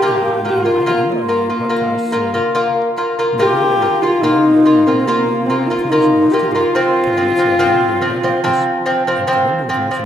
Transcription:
X:1
M:4/4
L:1/16
Q:1/4=72
K:none
V:1 name="Horsehead fiddle"
G2 F3 _B,8 z3 | G3 F _E3 C _B,2 C F E2 G F- | F8- F3 z4 z |]
V:2 name="Lute"
[_B,F]2 [B,F] [B,F] [B,F]2 [B,F] [B,F] [B,F]2 [B,F] [B,F] [B,F]2 [B,F] [B,F] | [_B,F]2 [B,F] [B,F] [B,F]2 [B,F] [B,F] [B,F]2 [B,F] [B,F] [B,F]2 [B,F] [B,F] | [F,C]2 [F,C] [F,C] [F,C]2 [F,C] [F,C] [F,C]2 [F,C] [F,C] [F,C]2 [F,C] [F,C] |]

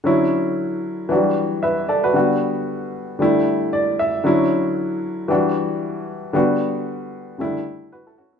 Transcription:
X:1
M:4/4
L:1/16
Q:"Swing 16ths" 1/4=114
K:D
V:1 name="Grand piano"
z12 [Be]2 [Ad] [FB]- | [FB] z8 z3 d2 e2 | z16 | z12 [FB] [EA] [CF] [B,E] |]
V:2 name="Grand piano" clef=bass
[D,F,CE]8 [E,F,G,DF]8 | [D,G,B,F]8 [D,G,A,E]8 | [D,F,CE]8 [E,G,DF]8 | [D,G,B,F]8 [C,D,G,A,E]8 |]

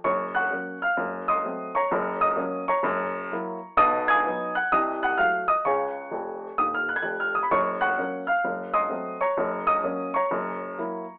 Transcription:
X:1
M:4/4
L:1/16
Q:"Swing" 1/4=129
K:F#
V:1 name="Upright piano"
[cc']2 [fc'f']4 [ee']4 [d=c'd']4 [^ca^c']2- | [cac']2 [dd']4 [cac']8- [cac']2 | [dd']2 [gd'g']4 [ff']2 [_e_e']2 [_g_g']2 [^e^e']2 [_e_e']2 | [cgc']8 d' e' f' g' f' e' d' b |
[cc']2 [fc'f']4 [ee']4 [d=c'd']4 [^ca^c']2- | [cac']2 [dd']4 [cac']8- [cac']2 |]
V:2 name="Upright piano" clef=bass
[F,,,F,,]4 [F,A,C]4 [F,,,F,,]4 [F,=A,=C]4 | [F,,,F,,]4 [F,A,C]4 [F,,,F,,]4 [F,A,=E]4 | [B,,,B,,]4 [F,B,D]4 [=C,,=C,]4 [_G,=A,_G]4 | [C,,C,]4 [E,,,E,,]4 [D,,,D,,]4 [E,,,E,,]4 |
[F,,,F,,]4 [F,A,C]4 [F,,,F,,]4 [F,=A,=C]4 | [F,,,F,,]4 [F,A,C]4 [F,,,F,,]4 [F,A,=E]4 |]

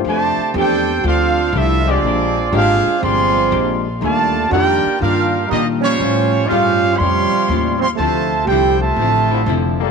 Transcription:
X:1
M:4/4
L:1/8
Q:"Swing" 1/4=121
K:F
V:1 name="Trumpet section"
[Gcda]2 [DAcg]2 [DAcf]2 [CFAe] [CF_Ad]- | [CF_Ad]2 [DAcf]2 [Adfc']3 z | [Gdfa]2 [FBdg]2 [DGBf]2 [B,FG_e] [G,Fc_d]- | [G,Fc_d]2 [^CG^B^e]2 [G^ce^b]3 [Gceb] |
[Fcea]2 [EAcg] [Fcea]4 z |]
V:2 name="Upright piano"
[A,DFGc]2 z6 | z8 | z8 | z8 |
z8 |]
V:3 name="Hollow-body jazz guitar"
[F,A,DG] z [F,A,DG] z [F,A,DG] z [F,A,DG] z | [B,,_A,DG] z [B,,A,DG] z [B,,A,DG] z [B,,A,DG] z | [_E,G,DF] z [E,G,DF] z [E,G,DF] z [E,G,DF] z | [A,,G,^C^E] z [A,,G,CE] z [A,,G,CE] z [A,,G,CE] z |
[D,F,CE] z [D,F,CE] z [D,F,CE] z [D,F,CE] z |]
V:4 name="Trombone section"
z6 z [D,_A,CG] | z2 [D,_A,CG] z4 z | z2 [_E,G,DF] z4 z | z2 [^C,G,A,^E] z4 z |
z4 z [D,F,CE] z [G,B,FA] |]
V:5 name="Trombone section"
[C,D,A,]2 [CDG]2 [CDF]2 E [F,_A,D]- | [F,_A,D]2 [A,DF]2 [F,A,C]3 z | [B,,D,A,]2 [B,DG]2 [B,DF]2 [G,B,_E] [F,G,_D]- | [F,G,_D]2 [G,^C^E]2 [^B,,^E,G,]3 [E,G,^B,] |
[C,F,A,]2 G [C,F,A,]4 z |]
V:6 name="Upright bass" clef=bass
F,, z E,,2 D,,2 C,,2 | B,,,2 _A,,, z G,,,2 B,,,2 | _E,,2 F,, z G,,2 B,,2 | A,,2 G,,2 ^E,, z _E,,2 |
D,,2 C,,2 A,,,2 F,,,2 |]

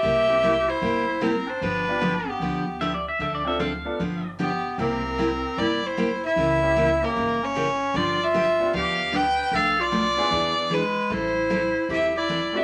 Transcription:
X:1
M:4/4
L:1/16
Q:"Swing" 1/4=152
K:Gmix
V:1 name="Pedal steel guitar"
z16 | z12 (3e2 d2 e2 | (3e2 d2 e2 f6- f z4 z | z16 |
z16 | z16 | z16 | z16 |]
V:2 name="Fiddle"
e6 c6 _B2 c2 | B6 G6 z4 | z12 G4 | _B8 d2 c4 e2- |
e6 ^A4 ^c6 | d2 e6 f4 g4 | f2 d8- d2 B4 | c8 e2 d4 e2 |]
V:3 name="Clarinet"
G6 E6 C2 D2 | D6 B,6 z4 | z12 B,4 | C8 E2 E4 E2- |
E6 ^A,4 ^C6 | F2 F6 G4 B4 | A2 F6 z4 ^G,4 | E8 G2 E4 G2 |]
V:4 name="Upright piano"
z2 [_B,CEG]2 z12 | z2 [B,DFG]2 z12 | z2 [CDFA]2 z2 [B,DFA]2 z8 | [_B,CEG]8- [B,CEG]2 z6 |
z2 [^A,^CEG]2 z2 [A,CEG]2 z8 | z6 [B,DFG]6 z4 | z6 [B,DE_A]6 z4 | z12 z2 [A,CD^F]2 |]
V:5 name="Steel-string acoustic guitar"
[C,G,_B,EG]2 z2 [C,G,B,EG]2 z2 [C,G,B,EG]2 z2 [C,G,B,EG]2 z2 | [D,F,B,DG]2 z2 [D,F,B,DG]2 z2 [D,F,B,DG]2 z2 [D,F,B,DG]2 z2 | [D,F,CDA]2 z2 [D,F,CDA]2 z2 [D,F,B,DG]2 z2 [D,F,B,DG]2 z2 | [C,G,_B,EG]2 z2 [C,G,B,EG]2 z2 [C,G,B,EG]2 z2 [C,G,B,EG]2 z2 |
[^C,E,^A,^CG]2 z2 [C,E,A,CG]2 z2 [C,E,A,CG]2 z2 [C,E,A,CG]2 z2 | [D,F,B,DG]2 z2 [D,F,B,DG]2 z2 [D,F,B,DG]2 z2 [D,F,B,DG]2 z2 | [B,,F,A,DA]2 z2 [B,,F,A,DA]2 z2 [E,B,D^G]2 z2 [E,B,DG]2 z2 | [E,G,CEA]2 z2 [E,G,CEA]2 z2 [E,G,CEA]2 z2 [E,G,CEA]2 z2 |]
V:6 name="Upright bass" clef=bass
C,,8 G,,,8 | G,,,8 D,,8 | D,,8 G,,,8 | C,,8 G,,,8 |
^C,,8 G,,,8 | G,,,8 D,,8 | B,,,8 E,,8 | A,,,8 E,,,8 |]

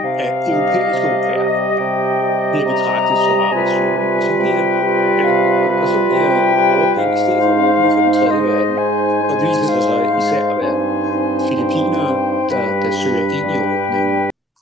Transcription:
X:1
M:4/4
L:1/8
Q:1/4=68
K:Cm
V:1 name="Flute"
f3 e g2 b2 | a2 g2 f z g2 | f3 e a2 f2 | a2 g3 z g2 |]
V:2 name="Oboe"
z e2 e2 e2 e | =B B2 B2 B2 B | z c2 c2 c2 c | c c2 c =B B2 B |]
V:3 name="Clarinet"
z G2 G2 G2 G | F F2 F2 F2 F | z E2 E2 E2 E | E E2 E D D2 D |]
V:4 name="French horn" clef=bass
z G,2 G,2 G,2 G, | G, G,2 G,2 G,2 G, | z A,2 A,2 A,2 A, | C C2 C G, G,2 G, |]
V:5 name="Bassoon" clef=bass
C,2 C,2 C,2 C,2 | C,2 C,2 C,2 C,2 | A,,2 A,,2 A,,2 A,,2 | G,,2 G,,2 G,,2 G,,2 |]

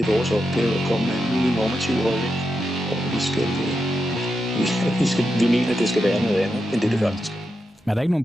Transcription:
X:1
M:4/4
L:1/8
Q:1/4=117
K:B
V:1 name="Distorted electric guitar" clef=bass
[F,,C,F,]2 [F,,C,F,]2 [F,,C,F,] [C,F,] [F,,C,F,]2 | [F,,C,F,]2 [F,,C,F,]2 [F,,C,F,] [C,F,] [F,,C,F,]2 | [B,,F,B,]2 [B,,F,B,]2 [B,,F,B,] [F,B,] [B,,F,B,]2 | [G,,D,G,]2 [G,,D,G,]2 [G,,D,G,] [D,G,] [G,,D,G,]2 |]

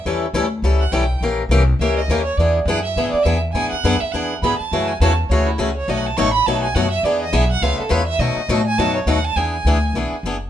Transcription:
X:1
M:4/4
L:1/8
Q:"Swing" 1/4=206
K:Emix
V:1 name="Violin"
z4 z f =g2 | z4 e ^d2 c | d z f e2 d e z | g f2 e f z b a- |
a g a z c E G c | (3^d f a c' b a g f e | d ^d e f ^e A c =e | ^d3 g a c f a |
g6 z2 |]
V:2 name="Steel-string acoustic guitar"
[E,=G,CEA] z [E,G,CEA] z [E,G,CEA] z [E,G,CEA] z | [E,^A,C=G^A] z [E,A,CGA] z [E,A,CGA] z [E,A,CGA] z | [E,B,DG] z [E,B,DG] z [E,B,DG] z [E,B,DG] z | [E,B,DG] z [E,B,DG] z [E,B,DG] z [E,B,DG] z |
[C,E,A,CF] z [C,E,A,CF] z [C,E,A,CF] z [C,E,A,CF] z | [B,,F,A,^DF] z [B,,F,A,DF] z [B,,F,A,DF] z [B,,F,A,DF] z | [E,B,DG] z [E,B,DG] z [C,A,B,^EB] z [C,A,B,EB] z | [B,,F,A,^DF] z [B,,F,A,DF] z [B,,F,A,DF] z [B,,F,A,DF] z |
[E,B,DG] z [E,B,DG] z [E,B,DG] z [E,B,DG] z |]
V:3 name="Upright bass" clef=bass
E,,2 D,,2 C,,2 B,,,2 | ^A,,,2 =C,,2 ^C,,2 ^D,,2 | E,,2 F,,2 G,, z E,,2 | G,, z F,, z E,,2 G,, z |
F,,2 E,,2 D,,2 C,,2 | B,,,2 A,,,2 B,,,2 F,,2 | E,,2 B,,,2 C,, z E,,2 | B,, z A,,2 F,,2 ^D,,2 |
E,,2 D,,2 B,,, z F,,,2 |]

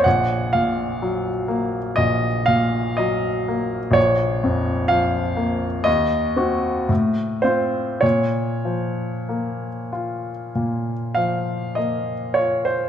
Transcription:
X:1
M:4/4
L:1/16
Q:1/4=59
K:Bbm
V:1 name="Grand piano"
g2 f6 e2 f2 e4 | d4 f4 e6 c2 | d8- d2 f2 e2 d c |]
V:2 name="Grand piano" clef=bass
B,,,2 B,,2 G,2 B,2 B,,,2 B,,2 G,2 B,2 | B,,,2 F,,2 F,2 B,2 E,,2 [CG]2 =A,,2 [CF]2 | B,,2 F,2 B,2 F2 B,,2 F,2 B,2 F2 |]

